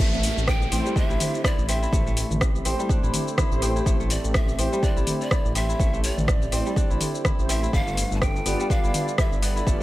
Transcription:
Already playing: B3 D4 E4
0.00 A1 A3 C4 G4 E5, downlifter, shaker
0.13 A3, shaker
0.23 open hi-hat, shaker
0.37 A1, shaker
0.48 G5, kick, cross-stick, shaker
0.62 shaker
0.72 A1 A3 C4 E4 G4 C5, open hi-hat, shaker
0.85 G3, shaker
0.96 D4 E5, kick, shaker
1.10 A1 E4, shaker
1.20 open hi-hat, mid tom, shaker
1.35 shaker
1.44 A3 E4 G4 C5 D5, kick, cross-stick, shaker
1.58 A1, shaker
1.69 C4 E5, open hi-hat, shaker
1.82 E4, shaker
1.93 A1 A3 E4 G4 C5, kick, shaker
2.07 A3, shaker
2.17 open hi-hat, shaker
2.30 A1, mid tom, shaker
2.41 kick, cross-stick, shaker
2.55 shaker
2.65 A1 A3 C4 E4 G4 C5, open hi-hat, shaker
2.79 G3, shaker
2.89 D4, kick, shaker
3.03 A1 A3 E4 G4 C5, shaker
3.14 open hi-hat, mid tom, shaker
3.28 shaker
3.38 E4, kick, cross-stick, mid tom, shaker
3.51 A1 A3 E4 G4 C5, shaker
3.62 C4, open hi-hat, shaker
3.76 E4, shaker
3.86 A1 A3 E4 G4 C5, kick, shaker
4.00 A3, shaker
4.10 D5, open hi-hat, shaker
4.24 A1, shaker
4.34 E5, kick, cross-stick, shaker
4.49 shaker
4.58 A1 A3 C4 E4 G4 C5, open hi-hat, shaker
4.73 G3, shaker
4.82 D4 D5, kick, shaker
4.96 A1 E4, shaker
5.07 open hi-hat, mid tom, shaker
5.20 D5, shaker
5.31 A3 E4 G4 C5, kick, cross-stick, shaker
5.45 A1, shaker
5.55 C4 E5, open hi-hat, shaker
5.69 E4, shaker
5.79 A1 A3 E4 G4 C5, kick, shaker
5.93 A3, shaker
6.04 C#5, open hi-hat, shaker
6.17 A1 D5, mid tom, shaker
6.28 kick, cross-stick, shaker
6.42 shaker
6.52 A1 A3 C4 E4 G4 C5, open hi-hat, shaker
6.66 G3, shaker
6.76 D4, kick, shaker
6.90 A1 A3 E4 G4 C5, shaker
7.01 open hi-hat, mid tom, shaker
7.15 shaker
7.25 E4, kick, cross-stick, mid tom, shaker
7.38 A1 A3 E4 G4 C5, shaker
7.49 C4 E5, open hi-hat, shaker
7.63 E4, shaker
7.73 G1 G3 A3 B3 D4 F4 G4 A4 B4 D5 F5, kick, shaker
7.87 A3, shaker
7.97 open hi-hat, shaker
8.11 G1, shaker
8.15 A5
8.21 G5, kick, cross-stick, shaker
8.36 shaker
8.46 G1 B3 F4 G4 D5, open hi-hat, shaker
8.60 G3, shaker
8.70 D4 F5, kick, shaker
8.84 G1 E4, shaker
8.94 open hi-hat, mid tom, shaker
9.08 shaker
9.18 B3 E4 F4 G4 D5 E5, kick, cross-stick, shaker
9.32 G1, shaker
9.42 B3 D5, open hi-hat, shaker
9.56 E4, shaker
9.67 G1 A3 B3 F4 G4 D5, kick, shaker

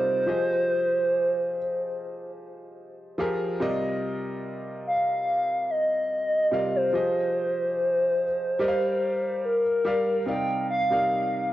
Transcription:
Already playing: C3 G3 D#4 F4 A#4 C5 D5
0.26 F3 F4 G4 G#4 D#5
3.18 F3 F4 G4 G#4 A#4
3.60 C3 G3 F4 A#4 D5 D#5
4.87 F5
5.70 D#5
6.51 C3 G3 F4 A#4 D5 F5
6.76 C5
6.93 F3 F4 G4 G#4 D#5
8.59 G3 G4 A#4 D5 D#5
8.68 F5
9.45 A#4
9.85 G3 G4 A#4 D5 F5
10.26 C3 G3 D#4 A#4 D5 F5 G5
10.70 F5
10.90 C3 G3 D#4 A#4 D5 F5

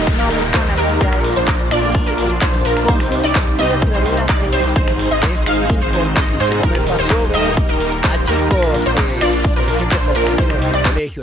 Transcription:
Already playing: D#1 G3 A#3 D#4 G4 A#4 D#5, downlifter
0.07 kick, closed hi-hat, shaker
0.19 D#1 D#4 G4 A#4, closed hi-hat
0.31 open hi-hat, shaker
0.42 closed hi-hat, shaker
0.54 D#2 D#4 G4 C5, kick, clap, closed hi-hat, shaker
0.66 closed hi-hat, shaker
0.78 D#2 D#4 G4 A#4, open hi-hat, shaker
0.89 closed hi-hat, shaker
1.01 A#1 A#3 D4 F4 A#4 D5, kick, closed hi-hat, shaker
1.13 finger snap, closed hi-hat, shaker
1.24 open hi-hat, shaker
1.36 A#1 D4 F4 C5, closed hi-hat, shaker
1.48 kick, clap, closed hi-hat, shaker
1.59 closed hi-hat, shaker
1.71 A#1 D4 F4 D5, finger snap, open hi-hat, shaker
1.83 closed hi-hat, shaker
1.95 kick, closed hi-hat, shaker
2.06 A#1 D4 F4 A#4, closed hi-hat
2.18 open hi-hat, shaker
2.30 closed hi-hat, shaker
2.41 A#1 D4 F4 C5, kick, clap, closed hi-hat, shaker
2.53 closed hi-hat, shaker
2.65 A#1 D4 F4 A#4, open hi-hat, shaker
2.77 finger snap, closed hi-hat, shaker
2.88 C2 G3 C4 D#4 G4 C5, kick, closed hi-hat, shaker
3.00 finger snap, closed hi-hat, shaker
3.12 open hi-hat, shaker
3.24 C2 D#4 G4 D5, closed hi-hat, shaker
3.35 kick, clap, closed hi-hat, shaker
3.47 closed hi-hat, shaker
3.59 C2 D#4 G4 D#5, open hi-hat, shaker
3.70 closed hi-hat, shaker
3.82 kick, closed hi-hat, shaker
3.94 C2 D#4 G4 C5, closed hi-hat
4.06 open hi-hat, shaker
4.17 closed hi-hat, shaker
4.29 C2 D#4 G4 D5, kick, clap, closed hi-hat, shaker
4.41 closed hi-hat, shaker
4.52 C2 D#4 G4 C5, open hi-hat, shaker
4.64 closed hi-hat, shaker
4.76 G#1 G#3 D#4 G#4 C5, kick, closed hi-hat, shaker
4.88 finger snap, closed hi-hat, shaker
4.99 open hi-hat, shaker
5.11 G#1 D#4 G#4 D#5, closed hi-hat, shaker
5.23 kick, clap, closed hi-hat, shaker
5.35 closed hi-hat, shaker
5.46 G#1 D#4 G#4 F5, finger snap, open hi-hat, shaker
5.58 closed hi-hat, shaker
5.70 kick, closed hi-hat, shaker
5.81 G#1 D#4 G#4 C5, closed hi-hat
5.93 open hi-hat, shaker
6.05 closed hi-hat, shaker
6.16 G#1 D#4 G#4 D#5, kick, clap, closed hi-hat, shaker
6.28 closed hi-hat, shaker
6.40 G#2 D#4 G#4 C5, open hi-hat, shaker
6.52 finger snap, closed hi-hat, shaker
6.63 D#1 G3 A#3 D#4 G4 A#4, kick, closed hi-hat, shaker
6.75 finger snap, closed hi-hat, shaker
6.87 open hi-hat, shaker
6.99 D#1 D#4 G4 C5, closed hi-hat, shaker
7.10 kick, clap, closed hi-hat, shaker
7.22 closed hi-hat, shaker
7.34 D#1 D#4 G4 D#5, open hi-hat, shaker
7.45 closed hi-hat, shaker
7.57 kick, closed hi-hat, shaker
7.69 D#1 D#4 G4 A#4, closed hi-hat
7.80 open hi-hat, shaker
7.92 closed hi-hat, shaker
8.04 D#1 D#4 G4 C5, kick, clap, closed hi-hat, shaker
8.16 closed hi-hat, shaker
8.27 D#2 D#4 G4 A#4, open hi-hat, shaker
8.39 closed hi-hat, shaker
8.51 A#1 D4 F4 A#4 D5, kick, closed hi-hat, shaker
8.63 finger snap, closed hi-hat, shaker
8.74 open hi-hat, shaker
8.86 A#1 D4 F4 C5, closed hi-hat, shaker
8.98 kick, clap, closed hi-hat, shaker
9.09 closed hi-hat, shaker
9.21 A#1 D4 F4 D5, finger snap, open hi-hat, shaker
9.33 closed hi-hat, shaker
9.45 kick, closed hi-hat, shaker
9.56 A#1 D4 F4 A#4, closed hi-hat
9.68 open hi-hat, shaker
9.80 closed hi-hat, shaker
9.91 A#1 D4 F4 C5, kick, clap, closed hi-hat, shaker
10.03 closed hi-hat, shaker
10.15 A#1 D4 F4 A#4, open hi-hat, shaker
10.27 finger snap, closed hi-hat, shaker
10.38 C2 G3 C4 D#4 G4 C5, kick, closed hi-hat, shaker
10.50 finger snap, closed hi-hat, shaker
10.62 open hi-hat, shaker
10.73 C2 D#4 G4 D5, closed hi-hat, shaker
10.85 kick, clap, closed hi-hat, shaker

